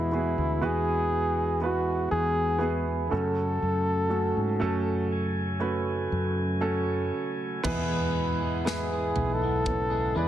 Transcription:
0.00 0.34 E2 medium
0.00 0.58 B2 soft
0.00 3.08 E3 medium
0.00 3.08 G#3 medium
0.00 0.12 B3 medium
0.00 3.07 B3 medium
0.00 0.12 E4 medium
0.00 0.65 E4 medium
0.00 0.13 F#4 medium
0.00 5.08 F#4 medium
0.00 0.14 G#4 medium
0.12 0.60 B3 medium
0.12 0.60 E4 soft
0.12 0.60 F#4 soft
0.12 0.61 G#4 medium
0.38 0.61 D2 medium
0.62 2.07 E2 medium
0.62 1.56 B3 medium
0.62 1.56 E4 medium
0.62 1.57 F#4 medium
0.62 1.62 G#4 medium
0.62 1.57 B4 medium
1.61 2.56 B3 medium
1.61 2.57 E4 soft
1.61 2.57 F#4 soft
1.61 2.09 F#4 medium
1.61 2.57 B4 medium
2.11 3.08 E2 medium
2.11 2.80 G#4 medium
2.59 3.10 B3 medium
2.59 3.10 E4 medium
2.59 3.10 F#4 medium
2.59 3.11 G#4 medium
3.10 3.59 F#2 medium
3.10 4.57 C#3 soft
3.10 7.62 C#3 soft
3.10 7.61 F#3 medium
3.10 4.06 A3 medium
3.10 7.62 A3 medium
3.10 4.06 C#4 medium
3.10 4.07 F#4 medium
3.10 5.07 A4 medium
3.10 4.07 A4 medium
3.62 4.33 F#2 medium
4.09 4.58 A3 soft
4.09 4.59 C#4 soft
4.09 4.59 F#4 medium
4.09 4.59 A4 medium
4.37 4.60 G#2 medium
4.60 6.09 F#2 medium
4.60 5.56 A3 medium
4.60 5.56 C#4 medium
4.60 5.57 F#4 medium
4.60 5.57 A4 medium
5.12 7.63 G#5 medium
5.60 6.57 A3 medium
5.60 6.57 C#4 medium
5.60 6.58 F#4 medium
5.60 6.58 B4 medium
6.12 7.10 F#2 medium
6.61 7.59 A3 medium
6.61 7.59 C#4 medium
6.61 7.59 F#4 medium
6.61 7.59 A4 medium
7.64 8.40 E2 medium
7.64 9.12 E2 medium
7.64 10.28 G#2 soft
7.64 9.11 B2 medium
7.64 8.41 B2 medium
7.64 10.28 E3 medium
7.64 8.41 E3 medium
7.64 8.41 G#3 medium
7.64 8.60 B3 loud
7.64 9.64 B3 medium
7.64 8.40 B3 medium
7.64 10.28 E4 medium
7.64 8.60 E4 medium
7.64 8.60 G#4 medium
7.64 8.39 G#4 medium
7.64 8.61 B4 loud
7.64 kick loud
7.64 floor tom medium
7.64 crash medium
8.40 8.65 E3 soft
8.40 8.65 G#3 soft
8.40 8.66 B3 soft
8.40 8.65 G#4 soft
8.65 8.91 E2 medium
8.65 8.91 B2 medium
8.65 8.91 E3 medium
8.65 8.91 G#3 medium
8.65 9.60 B3 medium
8.65 8.90 B3 medium
8.65 9.60 E4 medium
8.65 9.61 G#4 medium
8.65 9.35 G#4 medium
8.65 8.89 G#4 medium
8.65 9.61 B4 medium
8.65 snare medium
8.90 9.42 E3 soft
8.90 9.41 G#3 soft
8.90 9.41 B3 soft
8.90 9.40 G#4 soft
9.16 10.12 B1 medium
9.16 floor tom medium
9.34 10.19 A4 medium
9.42 9.92 E3 soft
9.42 9.90 B3 soft
9.65 10.28 C#3 medium
9.65 10.13 B3 soft
9.65 10.13 E4 soft
9.65 10.13 B4 soft
9.65 10.13 C#5 medium
9.65 kick medium
9.65 floor tom soft
9.90 10.14 E3 soft
9.90 10.14 G#3 soft
9.90 10.16 B3 soft
9.90 10.15 G#4 soft
10.15 10.28 E2 medium
10.15 10.28 E3 medium
10.15 10.28 G#3 medium
10.15 10.28 B3 soft
10.15 10.28 B3 medium
10.15 10.28 E4 soft
10.15 10.28 G#4 soft
10.15 10.28 G#4 medium
10.15 10.28 B4 medium
10.15 10.28 D5 medium

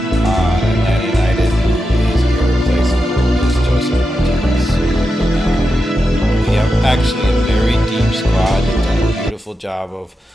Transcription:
0.00 2.11 A3 medium
0.00 2.11 E5 medium
0.11 0.31 A1 medium
0.11 2.13 E4 medium
0.11 2.13 F4 medium
0.11 4.14 D5 medium
0.37 0.57 E1 loud
0.62 0.72 A1 loud
0.75 0.85 A1 medium
0.88 0.98 A1 loud
1.13 1.33 A1 medium
1.38 1.48 A1 medium
1.51 1.61 A1 medium
1.64 1.74 A1 medium
1.89 2.09 A1 medium
2.14 2.35 B1 medium
2.14 4.16 B3 medium
2.14 6.18 D4 medium
2.14 4.16 F4 medium
2.14 4.16 F5 medium
2.40 2.60 B1 medium
2.66 2.76 B1 medium
2.78 2.88 B1 loud
2.91 3.01 B1 medium
3.16 3.36 B1 loud
3.42 3.52 B1 medium
3.54 3.65 B1 medium
3.67 3.77 B1 medium
3.93 4.03 B1 medium
4.18 4.38 E1 medium
4.18 6.20 G#3 medium
4.18 6.20 E4 medium
4.18 6.20 B4 medium
4.18 9.31 E5 medium
4.43 4.63 B1 loud
4.69 4.79 E1 loud
4.82 4.92 E1 medium
4.94 5.04 E1 medium
5.20 5.40 E1 medium
5.45 5.55 E1 loud
5.58 5.68 E1 medium
5.71 5.81 E1 medium
5.96 6.16 E1 medium
6.21 6.42 A1 medium
6.21 9.31 A3 medium
6.21 8.23 B3 medium
6.21 9.31 E4 medium
6.21 8.23 B4 medium
6.47 6.67 A1 medium
6.72 6.82 A1 medium
6.85 6.95 A1 loud
6.98 7.08 A1 medium
7.23 7.43 A1 loud
7.49 7.59 A1 medium
7.61 7.71 A1 medium
7.74 7.84 A1 medium
7.99 8.10 A1 medium
8.25 8.45 A1 medium
8.25 9.31 F4 medium
8.25 9.31 D5 medium
8.50 8.70 E1 loud
8.76 8.86 A1 loud
8.88 8.98 A1 medium
9.01 9.11 A1 medium
9.26 9.31 A1 medium

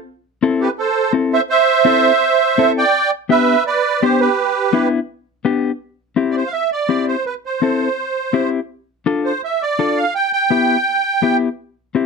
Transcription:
0.43 0.67 C4 loud
0.43 0.68 E4 medium
0.43 0.68 A4 loud
0.61 0.69 G4 medium
0.61 0.70 B4 medium
0.78 1.12 A4 medium
0.78 1.13 C5 medium
1.13 1.39 C4 medium
1.13 1.39 E4 medium
1.13 1.39 A4 medium
1.33 1.41 C5 medium
1.33 1.41 E5 medium
1.50 2.72 C5 medium
1.50 2.73 E5 loud
1.85 2.11 C4 medium
1.85 2.11 E4 medium
1.85 2.11 A4 medium
2.58 2.83 C4 medium
2.58 2.84 E4 medium
2.58 2.83 A4 loud
2.78 3.11 D5 medium
2.78 3.10 G5 loud
3.29 3.55 B3 medium
3.29 3.55 D4 medium
3.29 3.55 G4 medium
3.29 3.64 B4 medium
3.29 3.64 E5 loud
3.67 4.00 B4 medium
3.67 4.03 D5 medium
4.02 4.27 B3 medium
4.02 4.27 D4 medium
4.02 4.28 G4 medium
4.02 4.20 G4 medium
4.02 4.21 C5 medium
4.20 4.88 G4 medium
4.20 4.88 B4 medium
4.73 4.99 B3 loud
4.73 4.99 D4 medium
4.73 4.99 E4 loud
5.45 5.70 B3 medium
5.45 5.71 D4 medium
5.45 5.71 G4 medium
6.16 6.42 C4 medium
6.16 6.43 E4 medium
6.16 6.43 G4 medium
6.31 6.36 D5 medium
6.37 6.49 C5 medium
6.47 6.53 F5 medium
6.53 6.70 E5 medium
6.72 7.06 D5 medium
6.89 7.15 C4 medium
6.89 7.15 E4 medium
6.89 7.15 G4 medium
7.08 7.25 C5 medium
7.26 7.34 B4 medium
7.46 8.49 C5 medium
7.62 7.87 C4 medium
7.62 7.88 E4 medium
7.62 7.88 A4 medium
8.33 8.59 C4 medium
8.33 8.59 E4 medium
8.33 8.59 G4 medium
9.06 9.32 D4 medium
9.06 9.32 F4 medium
9.06 9.32 A4 loud
9.25 9.41 C5 medium
9.44 9.62 E5 medium
9.62 9.98 D5 medium
9.79 10.04 D4 medium
9.79 10.04 F4 medium
9.79 10.04 A4 medium
9.97 10.14 F5 medium
10.15 10.31 G5 medium
10.33 11.37 G5 medium
10.50 10.76 B3 medium
10.50 10.76 E4 medium
10.50 10.76 G4 medium
11.22 11.48 B3 medium
11.22 11.48 E4 medium
11.22 11.48 G4 medium
11.95 12.06 C4 medium
11.95 12.06 E4 medium
11.95 12.06 G4 medium

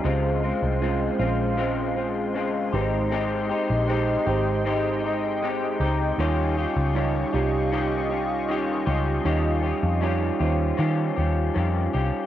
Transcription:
0.03 0.51 C#2 loud
0.03 0.43 C#3 medium
0.03 0.68 G#3 medium
0.03 6.15 G#3 medium
0.03 0.43 G#3 medium
0.03 0.43 C4 medium
0.03 0.69 C#4 medium
0.03 0.69 F4 medium
0.03 0.42 F4 loud
0.03 2.71 C5 medium
0.03 0.70 C5 medium
0.03 2.71 F5 medium
0.03 6.15 C6 medium
0.43 0.81 G#3 soft
0.43 0.82 C4 medium
0.43 0.81 F4 medium
0.62 1.08 C2 medium
0.81 1.13 G#3 medium
0.81 1.20 G#3 medium
0.81 1.20 C4 medium
0.81 1.14 C#4 medium
0.81 1.14 F4 medium
0.81 1.18 F4 medium
0.81 1.14 C5 medium
1.18 2.69 A#1 medium
1.18 2.48 G#3 medium
1.18 1.57 G#3 soft
1.18 1.57 C4 medium
1.18 2.48 C#4 medium
1.18 1.58 F4 medium
1.18 2.49 F4 medium
1.18 2.49 C5 medium
1.57 1.96 C#3 medium
1.57 1.97 G#3 medium
1.57 1.96 C4 medium
1.57 1.95 F4 medium
1.96 2.34 G#3 soft
1.96 2.35 C4 soft
1.96 2.35 F4 medium
2.34 2.73 C#3 medium
2.34 2.74 G#3 medium
2.34 2.74 C4 medium
2.34 2.74 F4 medium
2.72 3.50 G#1 medium
2.72 3.69 G#3 medium
2.72 3.11 C4 soft
2.72 3.70 D#4 medium
2.72 3.12 D#4 medium
2.72 3.11 G4 medium
2.72 3.70 G4 medium
2.72 2.81 B4 medium
2.72 6.16 D#5 medium
2.72 12.26 G5 medium
2.81 3.74 C5 loud
3.11 3.50 G#3 medium
3.11 3.50 C4 medium
3.11 3.50 D#4 medium
3.11 3.48 G4 medium
3.49 3.88 C4 soft
3.49 3.89 D#4 medium
3.49 3.88 G4 medium
3.70 4.16 A#1 medium
3.88 4.20 G#3 medium
3.88 4.27 G#3 medium
3.88 4.27 C4 medium
3.88 4.21 D#4 medium
3.88 4.27 D#4 medium
3.88 4.21 G4 medium
3.88 4.25 G4 medium
3.88 4.22 C5 medium
4.26 5.76 G#1 medium
4.26 5.55 G#3 medium
4.26 4.65 C4 soft
4.26 5.56 D#4 medium
4.26 4.65 D#4 soft
4.26 4.65 G4 medium
4.26 5.56 G4 medium
4.26 5.56 C5 medium
4.65 5.04 G#3 medium
4.65 5.04 C4 medium
4.65 5.04 D#4 medium
4.65 5.03 G4 medium
5.04 5.43 C4 soft
5.04 5.43 D#4 soft
5.04 5.42 G4 soft
5.04 5.39 D#5 medium
5.42 5.81 G#3 medium
5.42 5.81 C4 medium
5.42 5.81 D#4 medium
5.42 5.79 G4 medium
5.42 5.78 G5 medium
5.80 6.11 C#2 medium
5.80 6.19 C4 soft
5.80 6.20 D#4 medium
5.80 6.19 G4 medium
5.80 6.16 A#5 medium
6.18 6.65 D#2 medium
6.18 6.57 D#3 medium
6.18 6.83 G3 medium
6.18 6.58 C#4 medium
6.18 6.83 D#4 medium
6.18 6.83 F4 medium
6.18 12.26 F4 medium
6.18 6.57 F4 loud
6.18 6.56 G4 loud
6.18 6.84 C#5 medium
6.18 12.26 D#5 medium
6.18 12.26 C#6 medium
6.57 6.95 C#4 soft
6.57 6.96 F4 medium
6.57 6.96 G4 medium
6.76 7.22 C#2 medium
6.94 7.34 D#3 medium
6.94 7.27 G3 medium
6.94 7.34 C#4 medium
6.94 7.28 D#4 medium
6.94 7.28 F4 medium
6.94 7.33 F4 medium
6.94 7.31 G4 medium
6.94 7.28 C#5 loud
7.33 8.84 C2 medium
7.33 8.62 G3 medium
7.33 7.71 C#4 medium
7.33 8.62 D#4 medium
7.33 8.63 F4 medium
7.33 7.72 F4 medium
7.33 7.72 G4 medium
7.33 8.63 G4 medium
7.72 8.11 D#3 medium
7.72 8.11 C#4 medium
7.72 8.10 F4 medium
7.72 8.08 G4 medium
8.09 8.48 C#4 soft
8.09 8.49 F4 soft
8.09 8.48 G4 medium
8.49 8.87 D#3 medium
8.49 8.88 C#4 medium
8.49 8.87 F4 medium
8.49 8.85 G4 medium
8.86 9.18 C#2 medium
8.86 9.24 C#4 soft
8.86 9.25 F4 medium
8.86 9.25 G4 medium
9.24 9.71 D#2 loud
9.24 9.64 D#3 medium
9.24 9.89 G3 medium
9.24 9.64 C#4 medium
9.24 9.90 D#4 medium
9.24 9.90 F4 medium
9.24 9.63 F4 loud
9.24 9.62 G4 loud
9.24 9.91 C#5 medium
9.63 10.01 C#4 soft
9.63 10.02 F4 medium
9.63 10.02 G4 medium
9.83 10.29 F2 medium
10.01 10.40 D#3 medium
10.01 10.34 G3 medium
10.01 10.40 C#4 medium
10.01 10.34 D#4 medium
10.01 10.35 F4 medium
10.01 10.39 F4 medium
10.01 10.38 G4 medium
10.01 10.35 C#5 medium
10.39 10.71 D#2 medium
10.39 11.69 G3 medium
10.39 10.77 C#4 soft
10.39 11.70 D#4 medium
10.39 10.78 F4 medium
10.39 11.70 F4 medium
10.39 10.78 G4 medium
10.39 10.48 C5 medium
10.49 11.74 C#5 medium
10.77 11.17 D#3 medium
10.77 11.10 D#3 medium
10.77 11.17 C#4 medium
10.77 11.17 F4 medium
10.77 11.15 G4 medium
11.16 11.48 D#2 medium
11.16 11.54 C#4 soft
11.16 11.55 F4 soft
11.16 11.55 G4 medium
11.54 11.87 F2 medium
11.54 11.94 D#3 medium
11.54 11.94 C#4 medium
11.54 11.93 F4 medium
11.54 11.92 G4 medium
11.93 12.10 C2 medium
11.93 12.26 C#4 soft
11.93 12.26 F4 soft
11.93 12.26 G4 medium

